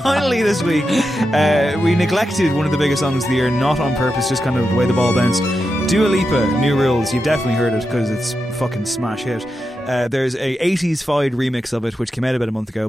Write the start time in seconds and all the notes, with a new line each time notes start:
0.03 F#2 F#3 F#4 F#5
0.41 B2 B3 B4 B5
0.60 D3 D4 D5 D6
0.79 C#3 C#4 C#5 C#6
0.98 B2 B3 B4 B5
1.16 A2 A3 A4 A5
1.34 G2 G3 G4 G5
1.54 E2 E3 E4 E5
1.72 G#2 G#3 G#4 G#5
2.10 G#2 G#3 G#4 G#5
2.29 F#2 F#4 C#5 A#5
2.66 B5
2.84 E2 C#5 C#6
3.23 A#5
3.40 D2 D5 B5
3.78 F#5
3.97 E2 G4 C#5 A5
4.15 G5
4.33 A5
4.52 F#2 C#4 A#4 A#5
4.71 F#4 C#5
4.88 C#4 A#4 C#6
5.07 F#2 F#4 C#5
5.25 C#4 A#4
5.44 F#4 C#5 E6
5.62 D2 D4 B4 D6
5.80 F#4 D5
5.99 D4 B4 C#6
6.17 D2 F#4 D5 B5
6.36 D4 B4
6.54 F#4 D5 F#5
6.72 E2 G4 C5 G5
7.01 D5
7.09 C6
7.28 A#2 F#4 E5 C#6
7.47 F#5
7.66 E5
7.85 B2 F#4 D5
8.83 E4
9.00 B3 D4 F#4 F#5
9.40 B4
9.58 B3 F#4 D5 E5
9.77 C#5
9.95 B4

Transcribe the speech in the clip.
Finally, this week, uh, we neglected one of the biggest songs of the year, not on purpose, just kind of the way the ball bounced. Dua Lipa, New Rules. You've definitely heard it because it's fucking smash hit. Uh, there's a 80s fied remix of it, which came out about a month ago,